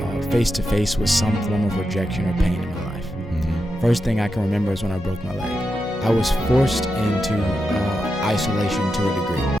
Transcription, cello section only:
0, 0, Header, 1, 2, 480
1, 0, Start_track
1, 0, Key_signature, 6, "major"
1, 0, Tempo, 345622
1, 1383, Time_signature, 3, 2, 24, 8
1, 3305, Tempo, 377834
1, 7144, Key_signature, 5, "major"
1, 7145, Tempo, 329852
1, 13223, End_track
2, 0, Start_track
2, 0, Title_t, "Cello section"
2, 0, Program_c, 0, 48
2, 0, Note_on_c, 0, 49, 69
2, 427, Note_off_c, 0, 49, 0
2, 1385, Note_on_c, 0, 58, 73
2, 1831, Note_off_c, 0, 58, 0
2, 1870, Note_on_c, 0, 56, 81
2, 2358, Note_off_c, 0, 56, 0
2, 2365, Note_on_c, 0, 54, 69
2, 2820, Note_off_c, 0, 54, 0
2, 2824, Note_on_c, 0, 53, 76
2, 3541, Note_off_c, 0, 53, 0
2, 3542, Note_on_c, 0, 51, 58
2, 3779, Note_off_c, 0, 51, 0
2, 3782, Note_on_c, 0, 53, 59
2, 4233, Note_off_c, 0, 53, 0
2, 4248, Note_on_c, 0, 53, 59
2, 5222, Note_off_c, 0, 53, 0
2, 5248, Note_on_c, 0, 54, 43
2, 6930, Note_off_c, 0, 54, 0
2, 7144, Note_on_c, 0, 47, 51
2, 7544, Note_off_c, 0, 47, 0
2, 8583, Note_on_c, 0, 37, 56
2, 8972, Note_off_c, 0, 37, 0
2, 10013, Note_on_c, 0, 39, 53
2, 10406, Note_off_c, 0, 39, 0
2, 11443, Note_on_c, 0, 39, 55
2, 11859, Note_off_c, 0, 39, 0
2, 12913, Note_on_c, 0, 37, 67
2, 13223, Note_off_c, 0, 37, 0
2, 13223, End_track
0, 0, End_of_file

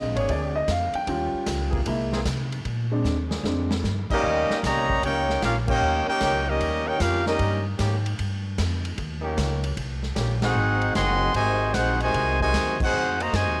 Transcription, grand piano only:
0, 0, Header, 1, 2, 480
1, 0, Start_track
1, 0, Tempo, 395257
1, 1297, Time_signature, 4, 2, 24, 8
1, 16516, End_track
2, 0, Start_track
2, 0, Title_t, "Grand piano"
2, 0, Program_c, 0, 0
2, 0, Note_on_c, 0, 56, 51
2, 0, Note_on_c, 0, 60, 47
2, 0, Note_on_c, 0, 62, 57
2, 0, Note_on_c, 0, 75, 70
2, 188, Note_off_c, 0, 75, 0
2, 193, Note_on_c, 0, 73, 78
2, 340, Note_off_c, 0, 73, 0
2, 366, Note_on_c, 0, 74, 69
2, 662, Note_off_c, 0, 74, 0
2, 674, Note_on_c, 0, 75, 86
2, 821, Note_off_c, 0, 75, 0
2, 858, Note_on_c, 0, 77, 71
2, 1148, Note_off_c, 0, 77, 0
2, 1156, Note_on_c, 0, 79, 97
2, 1253, Note_off_c, 0, 56, 0
2, 1254, Note_off_c, 0, 60, 0
2, 1256, Note_off_c, 0, 62, 0
2, 1302, Note_on_c, 0, 55, 46
2, 1311, Note_on_c, 0, 65, 54
2, 1313, Note_on_c, 0, 61, 48
2, 2212, Note_off_c, 0, 55, 0
2, 2217, Note_off_c, 0, 61, 0
2, 2217, Note_off_c, 0, 65, 0
2, 2218, Note_off_c, 0, 79, 0
2, 2264, Note_on_c, 0, 56, 47
2, 2275, Note_on_c, 0, 58, 54
2, 2278, Note_on_c, 0, 64, 57
2, 2626, Note_off_c, 0, 56, 0
2, 2631, Note_off_c, 0, 58, 0
2, 2633, Note_off_c, 0, 64, 0
2, 3541, Note_on_c, 0, 56, 51
2, 3546, Note_on_c, 0, 60, 40
2, 3555, Note_on_c, 0, 62, 56
2, 3814, Note_off_c, 0, 56, 0
2, 3816, Note_off_c, 0, 60, 0
2, 3821, Note_off_c, 0, 62, 0
2, 4196, Note_on_c, 0, 56, 45
2, 4202, Note_on_c, 0, 60, 46
2, 4203, Note_on_c, 0, 62, 49
2, 4477, Note_off_c, 0, 56, 0
2, 4480, Note_off_c, 0, 60, 0
2, 4480, Note_off_c, 0, 62, 0
2, 16516, End_track
0, 0, End_of_file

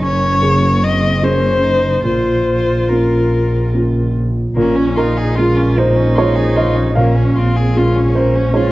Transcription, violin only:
0, 0, Header, 1, 2, 480
1, 0, Start_track
1, 0, Key_signature, -5, "minor"
1, 0, Tempo, 813008
1, 1216, Time_signature, 3, 2, 24, 8
1, 1216, Tempo, 835655
1, 2656, Tempo, 795756
1, 5157, End_track
2, 0, Start_track
2, 0, Title_t, "Violin"
2, 0, Program_c, 0, 40
2, 13, Note_on_c, 0, 73, 84
2, 495, Note_on_c, 0, 75, 81
2, 504, Note_off_c, 0, 73, 0
2, 729, Note_on_c, 0, 72, 82
2, 738, Note_off_c, 0, 75, 0
2, 1208, Note_off_c, 0, 72, 0
2, 1212, Note_on_c, 0, 72, 67
2, 1693, Note_on_c, 0, 70, 54
2, 1702, Note_off_c, 0, 72, 0
2, 2174, Note_off_c, 0, 70, 0
2, 2650, Note_on_c, 0, 58, 69
2, 2773, Note_on_c, 0, 61, 62
2, 2782, Note_off_c, 0, 58, 0
2, 2897, Note_on_c, 0, 65, 63
2, 2906, Note_off_c, 0, 61, 0
2, 3019, Note_on_c, 0, 68, 62
2, 3028, Note_off_c, 0, 65, 0
2, 3132, Note_on_c, 0, 65, 69
2, 3141, Note_off_c, 0, 68, 0
2, 3255, Note_on_c, 0, 61, 62
2, 3264, Note_off_c, 0, 65, 0
2, 3379, Note_on_c, 0, 58, 65
2, 3388, Note_off_c, 0, 61, 0
2, 3494, Note_on_c, 0, 61, 64
2, 3503, Note_off_c, 0, 58, 0
2, 3614, Note_on_c, 0, 65, 61
2, 3623, Note_off_c, 0, 61, 0
2, 3735, Note_on_c, 0, 68, 62
2, 3744, Note_off_c, 0, 65, 0
2, 3859, Note_on_c, 0, 65, 66
2, 3868, Note_off_c, 0, 68, 0
2, 3973, Note_on_c, 0, 61, 58
2, 3983, Note_off_c, 0, 65, 0
2, 4094, Note_off_c, 0, 61, 0
2, 4097, Note_on_c, 0, 58, 69
2, 4220, Note_on_c, 0, 61, 62
2, 4229, Note_off_c, 0, 58, 0
2, 4340, Note_on_c, 0, 65, 62
2, 4349, Note_off_c, 0, 61, 0
2, 4465, Note_on_c, 0, 68, 62
2, 4474, Note_off_c, 0, 65, 0
2, 4592, Note_on_c, 0, 65, 63
2, 4601, Note_off_c, 0, 68, 0
2, 4705, Note_on_c, 0, 61, 57
2, 4714, Note_off_c, 0, 65, 0
2, 4834, Note_on_c, 0, 58, 60
2, 4843, Note_off_c, 0, 61, 0
2, 4942, Note_on_c, 0, 61, 60
2, 4952, Note_off_c, 0, 58, 0
2, 5066, Note_on_c, 0, 65, 61
2, 5075, Note_off_c, 0, 61, 0
2, 5157, Note_off_c, 0, 65, 0
2, 5157, End_track
0, 0, End_of_file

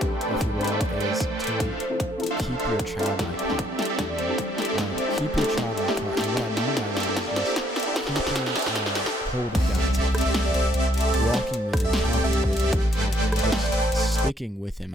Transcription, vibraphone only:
0, 0, Header, 1, 2, 480
1, 0, Start_track
1, 0, Tempo, 397351
1, 16, Time_signature, 4, 2, 24, 8
1, 17284, End_track
2, 0, Start_track
2, 0, Title_t, "Vibraphone"
2, 0, Program_c, 0, 11
2, 1105, Note_on_c, 0, 74, 86
2, 1194, Note_off_c, 0, 74, 0
2, 1214, Note_on_c, 0, 72, 83
2, 1298, Note_off_c, 0, 72, 0
2, 1345, Note_on_c, 0, 72, 72
2, 1416, Note_off_c, 0, 72, 0
2, 1823, Note_on_c, 0, 69, 87
2, 1986, Note_off_c, 0, 69, 0
2, 2175, Note_on_c, 0, 72, 86
2, 2545, Note_off_c, 0, 72, 0
2, 2545, Note_on_c, 0, 69, 92
2, 2751, Note_off_c, 0, 69, 0
2, 3266, Note_on_c, 0, 69, 88
2, 3336, Note_off_c, 0, 69, 0
2, 4942, Note_on_c, 0, 74, 86
2, 5032, Note_off_c, 0, 74, 0
2, 5054, Note_on_c, 0, 72, 87
2, 5138, Note_off_c, 0, 72, 0
2, 5181, Note_on_c, 0, 72, 75
2, 5254, Note_off_c, 0, 72, 0
2, 5663, Note_on_c, 0, 69, 86
2, 5993, Note_off_c, 0, 69, 0
2, 6013, Note_on_c, 0, 72, 88
2, 6384, Note_off_c, 0, 72, 0
2, 6493, Note_on_c, 0, 69, 90
2, 6864, Note_off_c, 0, 69, 0
2, 6971, Note_on_c, 0, 69, 89
2, 7077, Note_off_c, 0, 69, 0
2, 7104, Note_on_c, 0, 67, 88
2, 7310, Note_off_c, 0, 67, 0
2, 7344, Note_on_c, 0, 67, 95
2, 7747, Note_off_c, 0, 67, 0
2, 8784, Note_on_c, 0, 74, 91
2, 8873, Note_off_c, 0, 74, 0
2, 8894, Note_on_c, 0, 72, 90
2, 8978, Note_off_c, 0, 72, 0
2, 9023, Note_on_c, 0, 72, 77
2, 9095, Note_off_c, 0, 72, 0
2, 9503, Note_on_c, 0, 69, 93
2, 9666, Note_off_c, 0, 69, 0
2, 9853, Note_on_c, 0, 72, 85
2, 10222, Note_on_c, 0, 69, 93
2, 10224, Note_off_c, 0, 72, 0
2, 10429, Note_off_c, 0, 69, 0
2, 10943, Note_on_c, 0, 69, 91
2, 11015, Note_off_c, 0, 69, 0
2, 12624, Note_on_c, 0, 74, 90
2, 12713, Note_off_c, 0, 74, 0
2, 12735, Note_on_c, 0, 72, 90
2, 12818, Note_off_c, 0, 72, 0
2, 13346, Note_on_c, 0, 69, 92
2, 13674, Note_off_c, 0, 69, 0
2, 13694, Note_on_c, 0, 72, 85
2, 14065, Note_off_c, 0, 72, 0
2, 14174, Note_on_c, 0, 69, 91
2, 14545, Note_off_c, 0, 69, 0
2, 14656, Note_on_c, 0, 69, 93
2, 14760, Note_off_c, 0, 69, 0
2, 14784, Note_on_c, 0, 67, 96
2, 14990, Note_off_c, 0, 67, 0
2, 16465, Note_on_c, 0, 74, 89
2, 16553, Note_off_c, 0, 74, 0
2, 16575, Note_on_c, 0, 72, 91
2, 16659, Note_off_c, 0, 72, 0
2, 16703, Note_on_c, 0, 72, 76
2, 16775, Note_off_c, 0, 72, 0
2, 17185, Note_on_c, 0, 69, 90
2, 17284, Note_off_c, 0, 69, 0
2, 17284, End_track
0, 0, End_of_file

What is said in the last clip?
if you will, is to keep your childlike heart. Mm-hmm. Um, keep your childlike heart. And what I mean by that is just keeping um, hold of God's hand Yep. walking with him, talking with him, and, and just sticking with him.